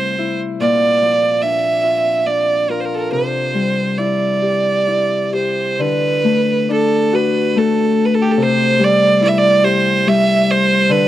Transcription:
0.00 0.65 C3 soft
0.00 0.65 G3 soft
0.00 0.66 A3 soft
0.00 2.77 C4 soft
0.00 0.18 E4 soft
0.00 0.40 C5 medium
0.18 1.08 E4 soft
0.60 3.17 A#2 medium
0.60 1.43 D5 loud
1.02 3.17 F3 soft
1.41 2.26 D4 soft
1.41 2.28 E5 medium
1.83 2.69 F4 soft
2.26 5.06 D4 soft
2.26 2.72 D5 medium
2.69 4.04 F4 soft
2.69 2.82 A#4 medium
2.80 2.87 C5 soft
2.85 2.96 A#4 medium
2.94 2.99 A4 soft
2.94 3.11 A#4 medium
3.12 5.83 C3 soft
3.12 3.99 C5 medium
3.54 5.83 G3 soft
3.98 4.86 E4 soft
3.98 5.33 D5 medium
4.42 5.33 G4 soft
4.87 7.48 E4 soft
5.33 7.18 G4 soft
5.33 5.82 C5 medium
5.79 8.44 D3 medium
5.79 6.70 B4 medium
6.24 7.55 A3 soft
6.69 9.49 D4 soft
6.69 7.16 A4 medium
7.12 8.85 F#4 soft
7.12 7.60 B4 medium
7.56 10.88 A3 medium
7.56 8.06 A4 medium
8.05 8.16 B4 medium
8.14 8.24 A4 medium
8.22 8.33 G4 medium
8.31 8.44 A4 medium
8.38 10.94 C3 medium
8.42 8.85 C5 medium
8.79 10.05 G3 soft
8.84 9.23 D5 medium
9.21 11.08 E4 medium
9.21 9.29 D5 medium
9.28 9.39 E5 medium
9.38 9.66 D5 medium
9.63 11.08 G4 medium
9.63 10.09 C5 medium
10.06 10.94 G3 soft
10.06 10.52 E5 loud
10.51 10.94 C5 loud
10.89 11.08 D3 medium
10.89 11.08 B4 loud

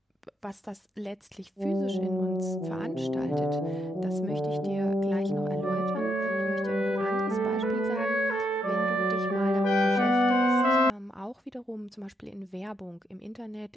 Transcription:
1.59 1.91 G3 medium
1.93 2.59 F#3 medium
2.61 2.94 E3 medium
2.95 3.28 C3 medium
3.28 3.61 D3 medium
3.61 3.94 E3 medium
3.95 4.27 F#3 medium
4.28 4.61 D3 medium
4.63 5.28 G3 medium
5.29 5.62 D3 medium
5.62 5.96 F#3 medium
5.62 5.94 D5 medium
5.96 6.29 A3 medium
5.96 6.62 C#5 medium
6.30 7.28 G3 medium
6.64 6.97 B4 medium
6.97 7.29 G4 medium
7.29 8.33 A3 medium
7.29 7.64 A4 medium
7.63 7.96 B4 medium
7.96 8.32 C#5 medium
8.31 8.63 A4 medium
8.64 8.95 F#3 medium
8.64 9.32 D5 medium
8.97 9.30 F#3 medium
9.30 9.96 G3 medium
9.30 9.63 G4 medium
9.64 9.97 B4 medium
9.64 9.99 G5 medium
9.97 10.63 B3 medium
9.97 10.32 D5 medium
9.97 10.63 F#5 medium
10.30 10.90 C5 medium
10.63 10.90 C4 medium
10.63 10.90 E5 medium

